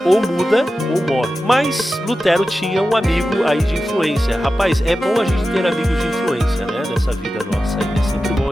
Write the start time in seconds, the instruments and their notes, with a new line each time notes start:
Already playing: tine electric piano G#3 G#4, tenor saxophone C4
0.11 clean electric guitar G#4 C5, shaker
0.23 cross-stick, shaker
0.39 clean electric guitar F#4 A#4, shaker
0.67 tenor saxophone A#3, clean electric guitar F4 G#4, cross-stick, shaker
0.77 tine electric piano D#3 D#4 F#4, clean electric guitar F#4 C5, shaker
0.82 tine electric piano C#5
0.96 shaker
1.08 clean electric guitar F#4 A#4, cross-stick
1.24 clean electric guitar A#4 C#5, cross-stick, shaker
1.36 shaker
1.52 clean electric guitar G#4 C5, shaker
1.64 clean electric guitar A#4 C#5, shaker
1.79 cross-stick, shaker
1.92 clean electric guitar A#4 D#5, shaker
2.07 shaker
2.20 clean electric guitar C5 D#5, cross-stick
2.35 clean electric guitar A#4 C#5, tine electric piano C#5 A#5, shaker
2.48 cross-stick, shaker
2.63 tine electric piano A#4 F#5, shaker
2.76 clean electric guitar F#4 A#4, tine electric piano G#4 F5
2.91 tine electric piano F#4 D#5, cross-stick, shaker
3.02 tine electric piano A#3 F4 G#4, tenor saxophone C4, clean electric guitar F4 A#4, kick, shaker
3.06 tine electric piano C#5
3.20 shaker
3.32 tenor saxophone A#3, clean electric guitar F4 G#4, cross-stick
3.48 clean electric guitar G#4 C5, cross-stick, shaker
3.60 tenor saxophone G#3, kick, shaker
3.76 clean electric guitar F#4 A#4, shaker
3.88 clean electric guitar G#4 C5, shaker
4.03 cross-stick, shaker
4.16 tenor saxophone A#3, clean electric guitar A#4 C#5, kick, shaker
4.32 shaker
4.43 tine electric piano A#3 F4 A#4, clean electric guitar A#4 C#5, kick, cross-stick
4.60 clean electric guitar G#4 C5, shaker
4.72 kick, cross-stick, shaker
4.87 clean electric guitar F#4 A#4, shaker
5.01 tenor saxophone C4
5.16 clean electric guitar F4 G#4, cross-stick, shaker
5.26 tine electric piano F#3 C#4 F4, tenor saxophone A#3, clean electric guitar F#4 C5, kick, shaker
5.31 tine electric piano A#4
5.37 tenor saxophone G#3
5.44 tenor saxophone A#3, shaker
5.56 clean electric guitar F#4 A#4, cross-stick
5.72 clean electric guitar A#4 C#5, cross-stick, shaker
5.84 kick, shaker
6.00 clean electric guitar G#4 C5, shaker
6.13 clean electric guitar A#4 C#5, shaker
6.28 cross-stick, shaker
6.40 clean electric guitar A#4 D#5, kick, shaker
6.56 shaker
6.69 clean electric guitar C5 D#5, cross-stick
6.84 clean electric guitar A#4 C#5, shaker
6.96 kick, cross-stick, shaker
7.12 shaker
7.25 clean electric guitar F#4 A#4
7.40 cross-stick, shaker
7.50 grand piano G#1, tine electric piano G#3 G#4 C5, clean electric guitar D#4 A#4, kick, low conga, shaker
7.55 tine electric piano D#5
7.69 shaker
7.81 clean electric guitar F4 G#4, cross-stick, high conga, shaker
7.96 grand piano C2, clean electric guitar G#4 C5, kick, shaker
8.09 shaker
8.24 clean electric guitar F#4 A#4, shaker
8.37 grand piano A#1, clean electric guitar G#4 C5, kick, high conga, low conga